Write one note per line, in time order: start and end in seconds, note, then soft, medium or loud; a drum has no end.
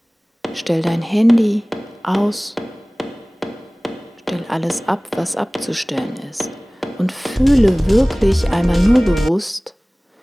0.44 kick loud
0.87 kick loud
1.30 kick loud
1.72 kick loud
2.15 kick loud
2.57 kick loud
3.00 kick loud
3.42 kick loud
3.85 kick loud
4.27 kick loud
4.70 kick loud
5.13 kick loud
5.55 kick loud
5.98 kick loud
6.40 kick loud
6.83 kick loud
7.25 9.29 D#4 medium
7.25 9.29 A#4 medium
7.25 kick loud
7.25 closed hi-hat medium
7.36 7.43 D#1 medium
7.36 closed hi-hat soft
7.47 7.54 D#1 loud
7.47 open hi-hat loud
7.57 7.65 D#1 medium
7.57 closed hi-hat soft
7.68 kick loud
7.68 closed hi-hat medium
7.79 7.86 D#1 medium
7.79 closed hi-hat medium
7.89 7.97 D#1 loud
7.89 open hi-hat loud
8.00 8.07 D#1 loud
8.00 closed hi-hat soft
8.10 kick loud
8.10 closed hi-hat medium
8.21 8.29 D#1 medium
8.21 closed hi-hat soft
8.32 8.39 D#2 loud
8.32 open hi-hat loud
8.42 8.50 D#1 medium
8.42 closed hi-hat soft
8.53 kick loud
8.53 closed hi-hat medium
8.64 8.71 D#1 medium
8.64 closed hi-hat soft
8.74 8.82 D#1 loud
8.74 open hi-hat loud
8.85 8.92 D#1 medium
8.85 closed hi-hat soft
8.96 kick loud
8.96 closed hi-hat medium
9.06 9.14 D#1 medium
9.06 closed hi-hat medium
9.17 9.24 D#1 loud
9.17 open hi-hat loud